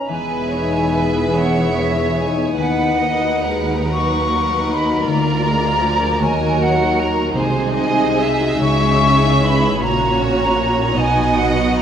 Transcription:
Already playing: G#2 B3 D#4 B4 D#5
0.08 E1 E2 E3 B3 G#4 B4 E5 G#5
0.30 B3
0.51 D#4 C#5
0.73 E4
0.95 B4
1.15 E4
1.36 B4 C#5 F#5
1.56 E4
1.76 B4 E5
1.96 E4
2.16 D#4 G#5
2.37 B3
2.57 D#2 D#3 B3 D#4 B4 F#5
2.78 B3
2.99 A#3 D#4 D#5
3.22 F#4
3.44 G#3 A#4 B4
3.66 F#4
3.86 F#3 B4 F#5
3.92 C#6
4.09 F#4
4.29 B4
4.49 F#4
4.69 D#4 B5
4.88 B3
5.07 D2 D3 A#3 F4 A#4 D5 A#5
5.27 D4
5.45 G#3 F4
5.64 G#4
5.82 F3 A#4
6.02 G#4
6.19 D#2 D#3 F#3 F#4 A#4 C#5 G#5
6.39 A#3
6.58 D#4 F#5
6.77 F#4
6.96 A#4 A#5
7.15 F#4
7.32 C2 C3 G#3 D#4 G#4 C5
7.36 G#5
7.54 C4
7.76 D#4 C5 D#5
7.97 F#4
8.17 G#4 D#5 E5
8.41 F#4
8.60 C#2 C#3 G#3 G#4 C#5 C#6
8.81 G#3
9.01 C#4
9.21 E4
9.41 B4 B5
9.61 E4
9.79 A#1 A#2 C#4 F#4 C#5
9.83 A#5
10.00 A#3
10.20 C#4
10.39 F#4
10.58 A#4
10.77 F#4
10.94 B1 B2 B3 D#4 F#4 D#5 F#5 G#5
11.16 F#3
11.35 B3 F#5
11.55 F#4
11.74 D#5 A#5

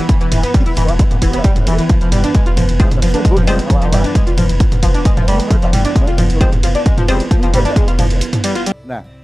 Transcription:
Already playing: E3 B3
0.09 E3, kick, closed hi-hat
0.21 E1 E3, closed hi-hat
0.32 E1 E3, mid tom, open hi-hat, ride
0.43 B3, closed hi-hat
0.54 G3, kick, closed hi-hat
0.66 E1 E4, closed hi-hat
0.77 E1 E3, mid tom, open hi-hat, ride
0.88 E1, closed hi-hat
0.99 kick, closed hi-hat
1.11 E1, closed hi-hat, mid tom
1.22 E1 E3, kick, open hi-hat, ride
1.33 B3, closed hi-hat
1.44 G3, kick, closed hi-hat
1.56 E1, closed hi-hat, mid tom
1.67 E1 E3, open hi-hat, ride
1.79 E3, closed hi-hat
1.89 F3, kick, closed hi-hat
2.01 F1 F3, closed hi-hat
2.12 F1 G3, mid tom, open hi-hat, ride
2.24 D4, closed hi-hat
2.35 G#3, kick, closed hi-hat
2.46 F1 F4, closed hi-hat
2.57 F1 F3, mid tom, open hi-hat, ride
2.69 F1, closed hi-hat
2.80 F3 G#3 C4, kick, closed hi-hat
2.91 F1, closed hi-hat, mid tom
3.02 F1 F3, open hi-hat, ride
3.14 D4, closed hi-hat
3.25 G#3, kick, closed hi-hat
3.37 F1 F3, closed hi-hat, mid tom
3.47 F1 F3 G3 G#3 C4, open hi-hat, ride
3.59 closed hi-hat
3.70 F3, kick, closed hi-hat
3.82 F1 F3, closed hi-hat
3.93 F1 G3, mid tom, open hi-hat, ride
4.04 D4, closed hi-hat
4.15 G#3, kick, closed hi-hat
4.27 F1 F4, closed hi-hat
4.38 F1 F3, mid tom, open hi-hat, ride
4.49 F1, closed hi-hat
4.60 kick, closed hi-hat
4.72 F1, closed hi-hat, mid tom
4.83 F1 F3, kick, open hi-hat, ride
4.94 D4, closed hi-hat
5.05 G#3, kick, closed hi-hat
5.17 F1 F3, closed hi-hat, mid tom
5.28 F1 G3, open hi-hat, ride
5.40 closed hi-hat
5.50 F3, kick, closed hi-hat
5.62 F1 F3, closed hi-hat
5.73 F1 G3, mid tom, open hi-hat, ride
5.85 D4, closed hi-hat
5.96 G#3, kick, closed hi-hat
6.07 F1 F4, closed hi-hat
6.18 F1 F3, mid tom, open hi-hat, ride
6.30 F1, closed hi-hat
6.41 F3 G#3 C4, kick, closed hi-hat
6.52 F1, closed hi-hat, mid tom
6.63 F1 F3, open hi-hat, ride
6.75 D4, closed hi-hat
6.86 G#3, kick, closed hi-hat
6.98 F1 F3, closed hi-hat, mid tom
7.08 F1 F3 G3 G#3 C4, open hi-hat, ride
7.20 closed hi-hat
7.31 F3, kick, closed hi-hat
7.43 F1 F3, closed hi-hat
7.53 F1 G3, mid tom, open hi-hat, ride
7.65 D4, closed hi-hat
7.76 G#3, kick, closed hi-hat
7.88 F1 F4, closed hi-hat
7.99 F1 F3, mid tom, open hi-hat, ride
8.10 F1, closed hi-hat
8.21 closed hi-hat
8.33 closed hi-hat, mid tom
8.44 G3, open hi-hat, ride
8.55 F4, closed hi-hat
8.66 G3, closed hi-hat

